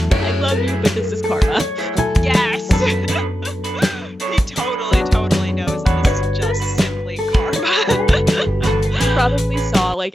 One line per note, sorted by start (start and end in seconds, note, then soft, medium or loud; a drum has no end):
0.00 0.12 F#3 medium
0.00 0.12 A3 medium
0.00 0.13 E4 medium
0.00 0.14 A4 medium
0.11 1.38 F#2 loud
0.11 1.32 F#3 medium
0.11 0.31 A3 medium
0.11 1.33 A3 soft
0.11 0.30 E4 medium
0.11 1.33 E4 medium
0.11 0.20 F#4 medium
0.11 0.28 G#4 medium
0.11 0.50 C#5 medium
0.11 kick loud
0.11 crash medium
0.11 muted conga medium
0.22 1.38 G#4 medium
0.29 muted clean electric guitar stroke soft
0.48 1.06 B4 medium
0.48 muted clean electric guitar stroke soft
0.48 closed hi-hat medium
0.67 0.79 A3 soft
0.67 0.79 E4 soft
0.67 0.79 G#4 medium
0.67 closed hi-hat soft
0.85 muted clean electric guitar stroke soft
0.85 snare loud
0.85 closed hi-hat medium
0.85 high conga medium
1.04 1.24 A4 medium
1.04 muted clean electric guitar stroke soft
1.23 1.60 A4 medium
1.23 open hi-hat soft
1.41 1.57 A3 medium
1.41 1.57 E4 medium
1.41 1.56 G#4 medium
1.41 kick medium
1.41 closed hi-hat medium
1.60 1.98 C#5 medium
1.60 muted clean electric guitar stroke soft
1.60 closed hi-hat medium
1.60 muted conga medium
1.78 1.94 A3 medium
1.78 1.93 E4 medium
1.78 1.93 G#4 medium
1.78 closed hi-hat soft
1.95 2.68 F#3 medium
1.95 2.71 A3 medium
1.95 2.72 E4 medium
1.95 2.72 A4 medium
1.95 2.72 G#5 medium
1.95 muted clean electric guitar stroke soft
1.95 muted fingered electric bass stroke soft
1.95 closed hi-hat medium
1.95 muted conga soft
1.95 low conga medium
2.15 2.32 E2 medium
2.15 muted clean electric guitar stroke soft
2.15 kick medium
2.15 closed hi-hat soft
2.34 muted clean electric guitar stroke soft
2.34 snare loud
2.34 closed hi-hat medium
2.34 high conga medium
2.53 muted clean electric guitar stroke soft
2.53 closed hi-hat soft
2.69 4.15 F#2 medium
2.69 3.91 F#3 medium
2.69 3.92 B3 medium
2.69 2.86 D4 medium
2.69 3.92 D4 medium
2.69 2.87 A4 medium
2.69 2.91 A4 medium
2.69 3.93 A4 medium
2.69 kick loud
2.69 snare soft
2.69 closed hi-hat medium
2.69 high conga medium
2.73 2.87 B4 medium
2.90 3.98 B4 medium
2.90 muted clean electric guitar stroke soft
2.90 closed hi-hat soft
3.08 3.23 D4 medium
3.08 3.24 A4 medium
3.08 3.24 B4 medium
3.08 closed hi-hat loud
3.08 muted conga medium
3.27 muted clean electric guitar stroke soft
3.45 muted clean electric guitar stroke soft
3.45 closed hi-hat medium
3.64 3.76 D4 soft
3.64 3.76 A4 soft
3.64 3.76 B4 soft
3.64 closed hi-hat medium
3.82 snare loud
3.82 closed hi-hat medium
3.82 high conga medium
4.02 muted clean electric guitar stroke soft
4.20 4.35 D4 medium
4.20 4.35 A4 medium
4.20 4.35 C#5 medium
4.20 closed hi-hat medium
4.38 muted clean electric guitar stroke soft
4.38 kick medium
4.38 closed hi-hat medium
4.56 4.91 D4 medium
4.56 4.92 A4 medium
4.56 4.92 B4 medium
4.56 closed hi-hat medium
4.56 muted conga soft
4.91 5.83 F#3 medium
4.91 5.84 B3 medium
4.91 5.00 C#4 medium
4.91 5.85 F#4 medium
4.91 muted clean electric guitar stroke soft
4.91 muted fingered electric bass stroke soft
4.91 kick loud
4.91 closed hi-hat medium
4.91 muted conga soft
5.01 5.88 D4 medium
5.11 5.61 F#2 medium
5.11 muted clean electric guitar stroke soft
5.11 kick medium
5.11 closed hi-hat soft
5.30 5.66 G#4 soft
5.30 5.66 C#5 medium
5.30 muted clean electric guitar stroke soft
5.30 snare loud
5.30 closed hi-hat medium
5.30 high conga medium
5.49 muted clean electric guitar stroke soft
5.67 5.85 A4 medium
5.67 5.85 D5 medium
5.67 muted fingered electric bass stroke soft
5.67 closed hi-hat medium
5.67 high conga medium
5.86 6.03 E2 medium
5.86 6.02 D4 medium
5.86 6.01 A4 medium
5.86 6.01 B4 medium
5.86 6.21 C#5 medium
5.86 6.21 F#5 medium
5.86 kick medium
5.86 closed hi-hat medium
6.02 7.31 G1 medium
6.02 7.24 G3 medium
6.02 7.25 D4 medium
6.02 6.19 D4 medium
6.02 6.20 F#4 medium
6.02 7.26 F#4 medium
6.02 6.20 B4 medium
6.02 7.26 B4 medium
6.02 kick loud
6.02 closed hi-hat medium
6.02 muted conga medium
6.07 6.41 C#5 medium
6.22 muted clean electric guitar stroke soft
6.22 closed hi-hat soft
6.42 7.12 B4 loud
6.42 muted clean electric guitar stroke soft
6.42 closed hi-hat medium
6.60 6.73 D4 soft
6.60 6.72 F#4 soft
6.60 6.72 B4 soft
6.60 closed hi-hat medium
6.78 muted clean electric guitar stroke soft
6.78 snare loud
6.78 closed hi-hat medium
6.78 high conga medium
6.97 muted clean electric guitar stroke soft
7.16 7.56 A4 medium
7.16 open hi-hat soft
7.33 7.50 D4 medium
7.33 7.49 F#4 medium
7.33 7.49 B4 medium
7.33 kick medium
7.33 closed hi-hat medium
7.53 7.93 C#5 loud
7.53 muted clean electric guitar stroke soft
7.53 closed hi-hat medium
7.53 muted conga medium
7.70 7.87 D4 medium
7.70 7.86 F#4 medium
7.70 7.86 B4 medium
7.88 8.80 G3 medium
7.88 8.80 D4 medium
7.88 8.81 F#4 medium
7.88 8.81 B4 medium
7.88 muted clean electric guitar stroke soft
7.88 muted fingered electric bass stroke soft
7.88 closed hi-hat medium
7.88 muted conga soft
7.88 low conga medium
7.94 8.49 A4 medium
8.07 8.25 F#1 medium
8.07 muted clean electric guitar stroke soft
8.07 kick medium
8.07 closed hi-hat soft
8.25 muted clean electric guitar stroke soft
8.25 snare loud
8.25 closed hi-hat medium
8.25 high conga medium
8.44 8.62 G1 medium
8.44 muted clean electric guitar stroke soft
8.49 8.66 G4 medium
8.62 8.97 G1 medium
8.62 8.78 D4 medium
8.62 8.78 F#4 medium
8.62 8.79 B4 medium
8.62 snare soft
8.62 closed hi-hat medium
8.62 high conga medium
8.67 8.85 A4 medium
8.80 muted clean electric guitar stroke soft
8.80 closed hi-hat medium
8.85 9.94 B4 medium
8.98 9.94 A1 loud
8.98 9.94 A3 medium
8.98 9.15 C#4 medium
8.98 9.94 C#4 medium
8.98 9.15 G#4 medium
8.98 9.94 G#4 medium
8.98 9.16 B4 medium
8.98 closed hi-hat medium
8.98 muted conga medium
9.03 9.94 B4 medium
9.18 muted clean electric guitar stroke soft
9.18 closed hi-hat soft
9.36 muted clean electric guitar stroke soft
9.36 closed hi-hat medium
9.36 muted conga soft
9.54 9.68 C#4 soft
9.54 9.68 G#4 soft
9.54 9.67 B4 soft
9.54 closed hi-hat soft
9.74 snare medium
9.74 closed hi-hat medium
9.74 high conga medium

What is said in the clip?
I love you, but this is karma. yes. he totally, totally knows that this is just simply karma. Yeah, he probably saw like